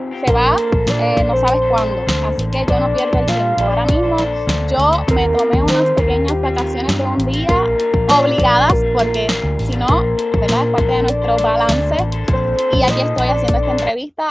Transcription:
Already playing: D#3 C4 F4 G4
0.11 C4 F4 G4
0.27 A#1 A#3 D4 A#4 C5, kick, closed hi-hat
0.56 A#3 D4 A4 C5, closed hi-hat
0.72 A#1 D4 A4 C5, kick
0.87 A#2 A#3 D4 A4 C5 D5, snare, closed hi-hat
1.16 A#1 A#3 D4 A4 C5, kick, closed hi-hat
1.31 D4 A4 C5
1.48 C5, closed hi-hat
1.62 D4 A4 C5
1.77 A#3 D4 A4 C5, snare, closed hi-hat
1.92 D4 A4 C5
2.06 D2 A#3 D4 A4 C5, snare, closed hi-hat
2.38 A1, closed hi-hat
2.52 D4 A4 C5, closed hi-hat
2.67 A#1 A#3 D4 A4 C5 D5, kick, closed hi-hat
2.97 A#3 D4 A4 C5, closed hi-hat
3.13 A#1 D4 A4 C5, kick
3.27 A#2 A#3 D4 A4 C5 F5, snare, closed hi-hat
3.57 A#1 A#3 D4 A4 C5, closed hi-hat
3.68 D5
3.73 D4 A4 C5
3.86 D5, kick, closed hi-hat
4.03 D4 A4 C5
4.17 A#3 D4 A4 C5, snare, closed hi-hat
4.32 D4 A4 C5
4.47 D2 A#3 D4 A4 C5, snare, closed hi-hat
4.78 D2, closed hi-hat
4.92 D4 A4 C5, closed hi-hat
5.07 D#2 D#3 G3 C4 F4 A#4, kick, closed hi-hat
5.37 D#3 G3 C4 F4, closed hi-hat
5.52 D#2 G3 C4 F4, kick
5.66 D#3 G3 C4 F4 C5, snare, closed hi-hat
5.97 D#2 D#3 G3 C4 F4 A#4, kick, closed hi-hat
6.13 G3 C4 F4
6.28 G4, closed hi-hat
6.43 G3 C4 F4
6.58 D#3 G3 C4 F4, snare, closed hi-hat
6.73 G3 C4 F4
6.88 G2 D#3 G3 C4 F4, snare, closed hi-hat
7.18 A1, closed hi-hat
7.33 G3 C4 F4, closed hi-hat
7.48 A#1 A#2 G3 D4 F4 A#4, kick, closed hi-hat
7.77 A#2 G3 D4 F4, closed hi-hat
7.92 A#1 G3 D4 F4, kick
8.07 A#2 G3 D4 F4 D5, snare, closed hi-hat
8.36 A#1 A#2 G3 D4 F4, kick, closed hi-hat
8.51 G3 D4 F4
8.70 A#4, kick, closed hi-hat
8.82 G3 D4 F4
8.97 A#2 G3 D4 F4, snare, closed hi-hat
9.13 G3 D4 F4, closed hi-hat
9.26 A#2 G3 D4 F4, snare, closed hi-hat
9.43 D2
9.59 A1, open hi-hat
9.72 G3 D4 F4, closed hi-hat
9.87 A#1 A#3 D4 A#4 C5, kick, closed hi-hat
10.17 A#3 D4 A4 C5, closed hi-hat
10.32 A#1 D4 A4 C5, kick
10.46 A#2 A#3 D4 C5, snare, closed hi-hat
10.76 A#1 A#3 D4 A4 C5, kick, closed hi-hat
10.92 D4 A4 C5
11.08 D5, closed hi-hat
11.22 D4 A4 C5
11.36 A#3 D4 A4 C5, snare, closed hi-hat
11.52 D4 A4 C5
11.67 D2 A#3 D4 A4 C5, snare, closed hi-hat
11.98 A1, closed hi-hat
12.12 D4 A4 C5, closed hi-hat
12.27 A#1 A#3 D4 A4 C5, kick, closed hi-hat
12.33 C5
12.56 A#3 D4 A4 C5, closed hi-hat
12.72 A#1 D4 A4 C5, kick
12.87 A#2 A#3 A4 C5 D#5, snare, closed hi-hat
13.17 A#1 A#3 D4 A4 C5, closed hi-hat
13.29 C5 D5
13.33 D4 A4
13.48 D5, kick, closed hi-hat
13.63 D4 A4 C5
13.78 A#3 D4 A4 C5, snare, closed hi-hat

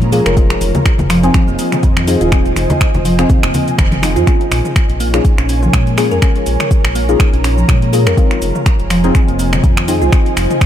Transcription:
Already playing: A#2 A#3 C#4 F4 G#4 A#4 C#5 A#5
0.01 closed hi-hat, muted conga, high conga, shaker
0.12 A#3 C#4 F4 G#4, open hi-hat, high conga, shaker
0.26 F1 A#4, finger snap, closed hi-hat, shaker
0.37 C4 D#4 F4 G#4 C5 D#5 G#5, kick, closed hi-hat, muted conga, shaker
0.50 finger snap, shaker
0.61 F1, open hi-hat, high conga, shaker
0.75 closed hi-hat, mid tom, muted conga, low conga, shaker
0.86 finger snap, kick, closed hi-hat, shaker
0.98 F1, closed hi-hat, high conga, low conga, shaker
1.10 F3, finger snap, open hi-hat, muted conga, shaker
1.23 C4 D#4 F4 G#4, closed hi-hat, shaker
1.34 finger snap, kick, closed hi-hat, high conga, shaker
1.48 F1 A#3, shaker
1.59 A#3, open hi-hat, muted conga, shaker
1.72 C3, finger snap, closed hi-hat, mid tom, shaker
1.83 F2 D#3, kick, closed hi-hat, shaker
1.96 finger snap, closed hi-hat, muted conga, high conga, shaker
2.08 C4 D#4 F4 G#4, open hi-hat, shaker
2.21 D#1 F4, closed hi-hat, shaker
2.32 C4 D#4 F4 G#4, finger snap, kick, closed hi-hat, muted conga, shaker
2.46 closed hi-hat, high conga, shaker
2.56 F1, finger snap, open hi-hat, high conga, shaker
2.70 closed hi-hat, mid tom, muted conga, low conga, shaker
2.81 finger snap, kick, closed hi-hat, shaker
2.94 F1, closed hi-hat, high conga, low conga, shaker
3.05 F3, open hi-hat, muted conga, shaker
3.19 C4 D#4 F4 G#4, finger snap, closed hi-hat, shaker
3.30 kick, closed hi-hat, low conga, shaker
3.43 F1 A#3, finger snap, high conga, shaker
3.54 A#3, open hi-hat, muted conga, low conga, shaker
3.68 C3, closed hi-hat, shaker
3.78 F1 D#3, finger snap, kick, closed hi-hat, mid tom, shaker
3.92 closed hi-hat, mid tom, muted conga, high conga, shaker
4.03 C4 D#4 F4 G#4, finger snap, open hi-hat, high conga, shaker
4.16 F2 F4, closed hi-hat, shaker
4.27 A#3 C#4 F4 G#4 A#4 C#5 G#5, finger snap, kick, closed hi-hat, shaker
4.41 closed hi-hat
4.51 A#1, finger snap, open hi-hat, shaker
4.65 mid tom, shaker
4.76 finger snap, kick, closed hi-hat, shaker
4.89 A#1, closed hi-hat
5.00 A#3, open hi-hat, shaker
5.14 A#3 C#4 D#4 F4 G#4, finger snap, closed hi-hat, shaker
5.25 kick, closed hi-hat, shaker
5.38 A#1 C#4, finger snap, closed hi-hat
5.49 C#4, open hi-hat, shaker
5.63 F3, mid tom, shaker
5.73 A#2 G#3, finger snap, kick, closed hi-hat, shaker
5.87 closed hi-hat
5.98 A#3 C#4 F4 G#4, finger snap, open hi-hat, shaker
6.11 F2 A#4, shaker
6.22 A#3 C#4 F4 G#4 A#5, finger snap, kick, closed hi-hat, shaker
6.36 closed hi-hat
6.46 A#1, open hi-hat, shaker
6.60 finger snap, mid tom, shaker
6.71 kick, closed hi-hat, shaker
6.84 A#1, finger snap, closed hi-hat
6.95 A#3, open hi-hat, shaker
7.09 A#3 C#4 D#4 F4 G#4, closed hi-hat, shaker
7.20 finger snap, kick, closed hi-hat, shaker
7.33 A#1 C#4, closed hi-hat
7.44 C#4, finger snap, open hi-hat, shaker
7.58 F3, shaker
7.68 A#2 G#3, finger snap, kick, closed hi-hat, mid tom, shaker
7.82 closed hi-hat
7.93 A#3 C#4 F4 G#4, open hi-hat, shaker
8.06 F2 A#4, finger snap, shaker
8.17 C4 D#4 F4 G#4 C5 D#5 G#5, kick, closed hi-hat, shaker
8.31 finger snap, closed hi-hat
8.42 F1, open hi-hat, shaker
8.55 mid tom, shaker
8.66 finger snap, kick, closed hi-hat, shaker
8.80 F1, closed hi-hat
8.90 F3, finger snap, open hi-hat, shaker
9.04 C4 D#4 F4 G#4, closed hi-hat, shaker
9.15 finger snap, kick, closed hi-hat, shaker
9.28 F1 A#3, closed hi-hat
9.39 A#3, open hi-hat, shaker
9.53 C3, finger snap, mid tom, shaker
9.64 F2 D#3, kick, closed hi-hat, shaker
9.77 finger snap, closed hi-hat
9.88 C4 D#4 F4 G#4, open hi-hat, shaker
10.01 C2 F4, shaker
10.12 C4 D#4 F4 G#4, finger snap, kick, closed hi-hat, shaker
10.26 closed hi-hat
10.36 F1, finger snap, open hi-hat, shaker
10.51 closed hi-hat, mid tom, shaker
10.61 finger snap, kick, closed hi-hat, shaker

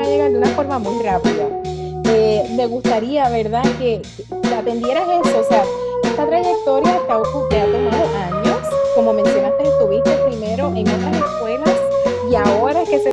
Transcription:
0.02 F#1 G#4, open hi-hat
0.44 F#4, snare, closed hi-hat
0.70 open hi-hat
0.83 A#1 A#4, open hi-hat
1.11 kick
1.24 G#4, snare, closed hi-hat
1.51 F#4
1.63 D#2, open hi-hat
2.04 snare, closed hi-hat
2.31 open hi-hat
2.43 A#1, open hi-hat
2.84 snare, closed hi-hat
3.23 D#2, open hi-hat
3.64 snare, closed hi-hat
4.03 A#1, open hi-hat
4.32 F#4
4.43 snare, closed hi-hat
4.70 open hi-hat
4.83 G#1 D#5, open hi-hat
5.21 C5, snare, closed hi-hat
5.25 C#5
5.50 snare, open hi-hat
5.63 B1 B4, open hi-hat
6.03 A#4, snare, closed hi-hat
6.29 A#1
6.42 A1 A4, open hi-hat
6.82 G#1 C5, snare, closed hi-hat
7.11 D5
7.22 D#2 C5, open hi-hat
7.51 G#4, kick, ride
7.63 E2
7.91 A4, snare
8.03 D#2 A#4, open hi-hat
8.32 D#5
8.44 snare, closed hi-hat
8.70 D#2 C#5, open hi-hat
8.83 A#1, open hi-hat
9.25 snare, closed hi-hat
9.63 D#2, open hi-hat
10.05 snare, closed hi-hat
10.32 open hi-hat
10.44 F#2, open hi-hat
10.62 F4
10.73 F#4
10.86 snare, closed hi-hat
10.99 snare
11.12 snare
11.21 B1 D5
11.26 D#5, open hi-hat
11.65 C#5, snare, closed hi-hat
11.91 open hi-hat
12.04 F#1 B4, snare, open hi-hat
12.31 kick
12.45 A4, snare, closed hi-hat
12.70 F#1, open hi-hat
12.85 A#1 G#4, open hi-hat

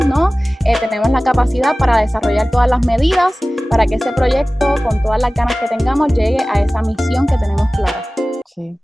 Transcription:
Already playing: D2
0.01 cross-stick, shaker
0.15 C2, kick, shaker
0.31 shaker
0.45 closed hi-hat, shaker
0.61 A#1, kick, shaker
0.75 E5, cross-stick, clap, shaker
0.91 shaker
1.04 C4 E4 G4 A#4, kick, closed hi-hat, shaker
1.20 shaker
1.34 A#1 C4 D4 F4 A#4, kick, shaker
1.50 shaker
1.63 G5, cross-stick, closed hi-hat, shaker
1.79 A#1 C4 D4 F4 A#4, kick, shaker
1.93 shaker
2.09 shaker
2.23 C2 C4 D4 F4 A#4 F5, closed hi-hat, shaker
2.39 shaker
2.53 A#1, kick, shaker
2.68 shaker
2.83 kick, closed hi-hat, shaker
2.98 A1, kick, shaker
3.12 cross-stick, clap, shaker
3.28 shaker
3.42 C4 D4 F4 A#4, closed hi-hat, shaker
3.58 cross-stick, shaker
3.71 G1 A#3 D4 F4 G4, kick, shaker
3.88 shaker
4.01 F5, cross-stick, closed hi-hat, shaker
4.17 G1 A#3 D4 F4 G4, kick, shaker
4.31 cross-stick, shaker
4.47 shaker
4.60 A1 A#3 D4 F4 G4 G5, closed hi-hat, shaker
4.76 cross-stick, shaker
4.90 G1, kick, shaker
5.06 shaker
5.20 closed hi-hat, shaker
5.36 F1, kick, shaker
5.50 F5, cross-stick, clap, shaker
5.66 shaker
5.79 A#3 D4 F4 G4, kick, closed hi-hat, shaker
5.95 shaker
6.09 D2 C4 D4 F4 A4, kick, shaker
6.25 shaker
6.39 G5, cross-stick, closed hi-hat, shaker
6.54 D2 C4 D4 F4 A4, kick, shaker
6.69 shaker
6.84 shaker
6.98 E2 C4 D4 F4 A4 F5, closed hi-hat, shaker
7.14 shaker
7.28 D2 A5, kick, shaker
7.44 shaker
7.58 A5, kick, closed hi-hat, shaker
7.74 C2 G5, kick, shaker
7.88 F5, cross-stick, clap, shaker
8.04 shaker
8.17 C4 D4 F4 A4 C5, closed hi-hat, shaker
8.33 shaker

